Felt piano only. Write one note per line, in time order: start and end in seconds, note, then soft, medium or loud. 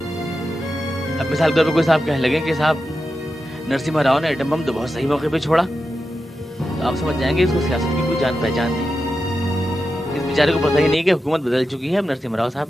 0.00 1.03 F#2 medium
0.00 0.12 C#4 soft
0.00 0.41 A#4 soft
0.20 0.55 C#3 soft
0.41 0.76 A#4 soft
0.64 0.98 A#3 soft
0.85 1.20 A#4 soft
1.07 1.42 C#3 soft
1.29 1.64 A#4 soft
1.50 1.86 C#3 soft
1.73 2.08 A#4 soft
1.94 2.31 C#3 soft
2.17 2.54 A#4 soft
2.40 2.77 A#3 soft
2.64 2.87 A#4 soft
2.88 4.72 D#2 soft
3.11 3.48 A#4 soft
3.34 3.72 F#4 soft
3.58 3.96 A#4 soft
3.83 4.20 A#2 soft
4.06 4.43 A#4 soft
4.29 4.67 A#3 soft
4.53 4.90 A#4 soft
4.76 5.13 A#2 soft
5.00 5.36 A#4 soft
5.23 5.59 F#4 soft
5.45 5.82 A#4 soft
5.68 6.05 A#2 soft
5.92 6.28 A#4 soft
6.15 6.51 A#3 soft
6.39 6.60 A#4 soft
6.61 8.31 D#2 medium
6.83 7.17 F#4 medium
7.04 7.39 C#4 medium
7.26 7.60 F#4 medium
7.49 7.82 A#2 medium
7.71 8.05 F#4 medium
7.92 8.26 A#3 medium
8.14 8.48 F#4 medium
8.36 8.70 A#2 medium
8.57 8.91 F#4 medium
8.78 9.12 C#4 medium
9.01 9.34 F#4 medium
9.21 9.55 A#2 medium
9.42 9.76 F#4 medium
9.64 9.98 A#3 soft
9.86 10.07 F#4 medium
10.08 10.95 F2 medium
10.29 10.62 G#4 medium
10.51 10.84 C#4 medium
10.72 10.95 G#4 medium